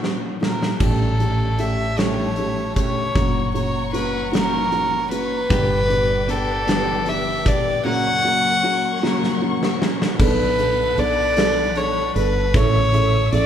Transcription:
Already playing: A#2 F#3 C#4 F#4
0.02 A#3 C#4 F#4, snare
0.41 A#3 C#4 F#4 A#4, snare
0.62 snare
0.80 A1 A3 C#4 G4 A4 C#5 E5 A5, kick, crash
1.20 A3 C#4 G4, closed hi-hat
1.59 A3 C#4 G4 E5, closed hi-hat
1.97 A3 C#4 G4 C#5, snare, closed hi-hat
2.36 A3 C#4 G4, closed hi-hat
2.76 A3 C#4 G4 C#5, kick, closed hi-hat
3.15 F#1 A#3 C#4 F#4 F#5 A#5 C#6, kick, closed hi-hat
3.54 A#3 C#4 F#4 C#5, closed hi-hat
3.93 A#3 C#4 F#4 B4, snare, closed hi-hat
4.32 A#3 C#4 F#4 A#4, snare, closed hi-hat
4.72 A#3 C#4 F#4, closed hi-hat
5.11 A#3 C#4 F#4 B4, closed hi-hat
5.49 G1 G2 D3 G3 B3 D4 G4 B4 D5 G5 D6, kick, closed hi-hat
5.89 B3 D4 G4, closed hi-hat
6.27 G3 B3 D4 G4 A4, closed hi-hat
6.66 G2 D3 G3 B3 D4 G4, snare, closed hi-hat
7.06 B3 D4 G4 E5, closed hi-hat
7.45 G3 B3 D4 G4 D5, kick, closed hi-hat
7.84 F#2 C#3 F#3 A#3 C#4 F#4 A#4 C#5 F#5 C#6
8.24 A#3 C#4 F#4
8.62 F#3 A#3 C#4 F#4
9.01 F#2 C#3 F#3 A#3 C#4 F#4, snare
9.24 snare
9.41 A#3 C#4 F#4
9.63 snare
9.80 F#3 A#3 C#4 F#4, snare
10.02 snare
10.19 B1 B3 D4 A4 B4 F#5 A5 B5, kick, crash
10.59 B3 D4 A4, closed hi-hat
10.97 B1 B3 D4 A4 D5, closed hi-hat
11.37 B3 D4 A4, snare, closed hi-hat
11.75 B3 D4 A4 C#5, closed hi-hat
12.15 G1 B3 D4 A4 B4, closed hi-hat
12.54 A1 C#4 E4 A4 C#5 E5 C#6 E6, kick, closed hi-hat
12.93 C#4 E4 A4, closed hi-hat
13.32 A1 C#4 E4 A4 D5, closed hi-hat

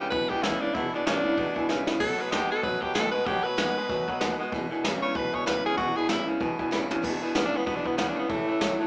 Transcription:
0.00 E2 C#3 E3 G#3 D4 E4
0.10 B1 E2 B2 E3 G#3 B4 E5 G#5, kick, open hi-hat
0.14 D4 E4
0.29 E2 B2 E3 G#3 D4 E4 G4 B4 E5 G#5, muted upright bass stroke, kick
0.43 D2 E2 B2 C#3 E3 G#3 D4 E4 B4 E5 F#5, snare, open hi-hat
0.61 E2 C#3 D4 E4 B4 E5 B5, muted upright bass stroke
0.65 E3 G#3
0.74 E1 E2 B2 E3 G#3 D4 E4 B4 E5 F#5, kick, open hi-hat
0.93 E2 B2 E3 G#3 D4 E4 B4 E5 G#5, muted upright bass stroke
1.05 G#1 E2 B2 C#3 E3 G#3 D4 E4 B4 G#5, snare
1.24 E2 C#3 E3 G#3 D4 E4 B4 E5 F#5, muted upright bass stroke
1.37 A1 E2 B2 D4 E4 B4 E5 F#5, kick, open hi-hat
1.55 E2 B2 D4 E4 B4 E5 G#5, muted upright bass stroke, kick
1.60 E3 G#3
1.68 G#1 E2 B2 C#3 E3 G#3 D4 E4 B4 E5 G#5 B5, snare
1.87 E2 C#3 E3 G#3 D4 E4 B4 E5 B5, muted upright bass stroke, snare
1.99 B1 B2 D#3 F#3 A3 B3 F#4 A4 B4 D#5 F#5, kick, open hi-hat, crash
2.17 B2 F#3 A3 B3 F#4 B4 D#5 F#5, muted upright bass stroke
2.21 B4
2.31 D#2 B2 D#3 G#3 A3 B3 F#4 G4 B4 D#5 A5, snare
2.50 B2 G#3 A3 B3 F#4 A4 B4 D#5 F#5, muted upright bass stroke
2.62 F#2 B2 D#3 F#3 A3 B3 F#4 B4 D#5 F#5, kick, open hi-hat
2.81 B2 F#3 A3 B3 F#4 G4 B4 D#5 F#5, muted upright bass stroke, kick
2.93 A2 B2 G#3 A3 B3 F#4 A4 B4 D#5 F#5, snare, open hi-hat
3.11 B2 G#3 B3 F#4 B4 D#5, muted upright bass stroke
3.15 A3 F#5
3.26 B1 B2 D#3 F#3 A3 B3 F#4 G4 B4 D#5 F#5, kick, open hi-hat
3.44 B2 F#3 A3 B3 F#4 B4 D#5 F#5, muted upright bass stroke
3.57 D#2 B2 D#3 G#3 A3 B3 F#4 B4 D#5 G#5, snare, open hi-hat
3.76 B2 G#3 A3 B3 F#4 B4 D#5 G#5, muted upright bass stroke
3.89 E2 B2 D#3 F#3 A3 B3 F#4 B4 D#5 G#5, kick, open hi-hat
4.08 B2 F#3 A3 B3 F#4 B4 D#5 F#5, muted upright bass stroke, kick
4.20 D#2 B2 D#3 G#3 A3 B3 F#4 B4 D#5 F#5, snare, open hi-hat
4.39 B2 G#3 B3 F#4 B4 D#5 F#5, muted upright bass stroke
4.44 A3
4.51 E1 E2 B2 E3 G#3 B4 E5 G#5, kick, open hi-hat
4.56 D4 E4
4.70 E2 B2 D4 E4 B4 E5 G#5, muted upright bass stroke
4.74 E3 G#3
4.82 G#1 E2 B2 C#3 E3 G#3 D4 B4 E5 G#5, snare, open hi-hat
4.87 E4
5.02 E2 C#3 G#3 D4 E4 B4 C#5 E5 B5, muted upright bass stroke
5.06 E3
5.14 B1 E2 B2 E3 G#3 D4 E4 B4 E5 G#5, kick, open hi-hat
5.32 E2 B2 E3 G#3 D4 E4 B4 C#5 E5 G#5, muted upright bass stroke, kick
5.45 D2 E2 B2 C#3 E3 G#3 D4 E4 B4 E5 F#5, snare, open hi-hat
5.64 E2 C#3 E3 G#3 D4 E4 G#4 B4 E5 G#5, muted upright bass stroke
5.77 E1 E2 B2 E3 D4 E4 F#4 B4 E5 G#5, kick, open hi-hat
5.96 E2 B2 E3 G#3 D4 E4 G#4 B4 E5 B5, muted upright bass stroke
6.08 G#1 E2 B2 C#3 E3 G#3 D4 E4 B4 E5 G#5, snare, open hi-hat
6.27 E2 C#3 E3 G#3 D4 E4 B4 E5 G#5, muted upright bass stroke
6.40 A1 E2 B2 E3 G#3 D4 E4 B4 E5 G#5, kick, open hi-hat
6.58 E2 B2 E3 G#3 D4 E4 B4 E5 G#5, muted upright bass stroke, kick
6.71 G#1 E2 B2 C#3 E3 G#3 D4 E4 B4 E5 B5, snare
6.90 E2 C#3 E3 G#3 D4 E4 B4 E5 G#5, muted upright bass stroke, floor tom
7.02 E1 E2 B2 E3 G#3 D4 E4 B4 E5 G#5, kick, crash
7.21 E2 B2 D4 E4 B4 E5 G#5, muted upright bass stroke
7.25 E3 G#3
7.35 G#1 E2 B2 C#3 E3 G#3 B3 D4 E4 B4 E5 G#5, snare
7.45 D4
7.53 E2 C#3 E3 G#3 B3 D4 E4 B4 E5 G#5, muted upright bass stroke
7.66 B1 E2 B2 G#3 B3 D4 E4 B4 E5 B5, kick, open hi-hat
7.76 D4
7.84 E2 B2 E3 G#3 B3 D4 E4 B4 E5 B5, muted upright bass stroke, kick
7.97 D2 E2 B2 C#3 E3 G#3 B3 D4 E4 B4 E5 F#5, snare, open hi-hat
8.08 D4
8.15 E2 C#3 G#3 B3 D4 E4 B4 E5 G#5, muted upright bass stroke
8.19 E3
8.29 A1 A2 E3 G3 A3 C#4 E4 C#5 E5 A5, kick, open hi-hat
8.47 A2 E3 C#4 E4 C#5 E5 A5, muted upright bass stroke
8.52 G3
8.60 C#2 A2 E3 F#3 G3 C#4 E4 C#5 E5 A5, snare, open hi-hat
8.79 A2 F#3 G3 C#4 E4 C#5 E5 A5, muted upright bass stroke

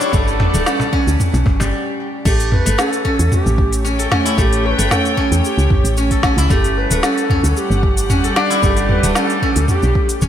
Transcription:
Already playing: G3 A3 D4 G4 A4 B4 C#5 F#5
0.00 E4, cajon slap, cabasa
0.13 G1 A3, kick, cabasa
0.28 cabasa
0.40 cajon slap, mid tom
0.54 D1 A3, cabasa
0.66 C#4, snare, cabasa
0.80 cajon bass, cabasa
0.93 C#4, kick
1.07 D2, cajon slap, cabasa
1.20 mid tom, cabasa
1.34 B1, cajon slap, cabasa
1.46 G1, kick, cajon bass
1.60 G1 G3, cajon bass, cajon slap, cabasa
2.25 A1 A3 G4, kick, crash, cabasa
2.40 open hi-hat, cabasa
2.52 B4, mid tom
2.66 G1 A3, open hi-hat, cabasa
2.78 C#4 A4, snare, cabasa
2.93 open hi-hat, cabasa
3.05 C#4, kick
3.19 E2 C#5, open hi-hat, cabasa
3.32 G4, mid tom, cabasa
3.46 A1, cabasa
3.58 kick
3.73 open hi-hat, cabasa
3.84 C#4 G5, cabasa
3.99 A4, open hi-hat, cabasa
4.11 C#4, snare, mid tom
4.25 E4, open hi-hat, cabasa
4.38 A1 A3 G4, kick, cabasa
4.53 open hi-hat, cabasa
4.66 C#5
4.70 B4
4.78 G1 A3, open hi-hat, cabasa
4.91 C#4 A4, snare, mid tom, cabasa
5.05 open hi-hat, cabasa
5.17 C#4, kick
5.31 E2, open hi-hat, cabasa
5.45 G4, cabasa
5.58 C#2, cabasa
5.70 A1, kick, mid tom
5.84 A1, open hi-hat, cabasa
5.97 C#4, cabasa
6.11 A4, kick, open hi-hat, cabasa
6.23 C#4, kick, snare
6.37 C#2 E4, open hi-hat, cabasa
6.50 G1 G3 A3 G4, kick, mid tom, cabasa
6.64 open hi-hat, cabasa
6.72 F#5
6.77 B4
6.86 G4
6.91 D1 A3, open hi-hat, cabasa
7.03 C#4 A4, snare, cabasa
7.17 open hi-hat, cabasa
7.30 C#4, kick, mid tom
7.43 D2, open hi-hat, cabasa
7.50 A4
7.57 G4, cabasa
7.70 G1, cabasa
7.83 kick
7.97 open hi-hat, cabasa
8.10 C#4, mid tom, cabasa
8.24 A4, open hi-hat, cabasa
8.36 D4, snare
8.50 E4, open hi-hat, cabasa
8.63 G1 A3 G4, kick, cabasa
8.77 open hi-hat, cabasa
8.89 B4, mid tom
9.03 D1 A3, open hi-hat, cabasa
9.15 C#4 A4, snare, cabasa
9.30 open hi-hat, cabasa
9.42 C#4, kick
9.56 D2, open hi-hat, cabasa
9.68 G4, mid tom, cabasa
9.83 B1, cabasa
9.95 kick
10.09 open hi-hat, cabasa
10.22 D1 C#4, cabasa

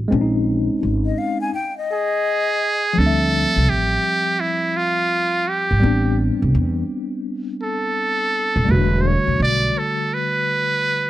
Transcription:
0.08 G#3 C4
0.12 A#1 C#4 D4
0.21 D#4
0.83 G#1
1.06 D#5
1.18 F5
1.41 G#5
1.54 G5
1.78 D#5
1.93 G#4
2.93 F3 G3
2.98 D2 C4 D4 A4
3.07 E5
3.56 C2
3.69 A1 G4
4.40 E4
4.77 F4
5.49 G4
5.71 G#1
5.80 A1 G3 B3 C4
5.86 D4
6.42 C2
6.55 E2
7.63 A4
8.56 D#1
8.65 E1 G3 A3
8.69 D3 F#4 B4
9.01 C5
9.07 C#5
9.27 E1
9.40 B1 D5
9.79 A4
10.14 B4

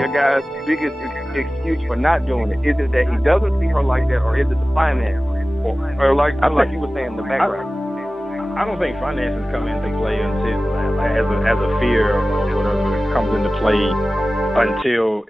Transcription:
Already playing: B3 B4
0.06 C2 C3
0.39 D4
0.76 G3 E4
7.68 G1
9.40 A4
10.04 C5

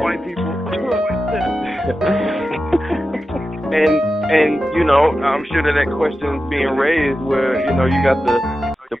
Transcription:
Already playing: A#4
0.00 B3 C#4 D#4 E4
0.36 F#2 A#3
0.69 G#3 A#3 F#4 C#5
0.73 E4
0.91 D#5
1.09 B1
1.28 F5
1.41 F#5
1.46 G#3 B3 C#4 D#4
1.78 F5
1.83 F#1
2.01 D#5
2.20 G#3 B3 C#4 D#4
2.39 A#4
2.56 D#2
2.92 G3 C#4 D#4 E4
3.29 A#1
3.63 G3 C#4 D#4 E4 C#5
3.86 D#5
4.03 G#2
4.23 F5
4.39 G#3 A#3 C4 F4 G4
4.61 C5
4.74 D#2
5.11 G#3 A#3 C4 F4 G4
5.50 D#2
5.85 G#3 A#3 C4 F4 G4
6.22 D#2
6.59 G#3 A#3 C4 F4 G4
6.97 A#1
7.31 G#3 A#3 C4 C#4 C#5
7.55 D#5
7.67 F1 F2 F5
7.91 G#5
8.07 G#3 A#3 C4 C#4
8.28 A5
8.43 D2
8.62 F5

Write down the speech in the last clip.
White people. and and you know, I'm sure that that question is being raised where you know you got the the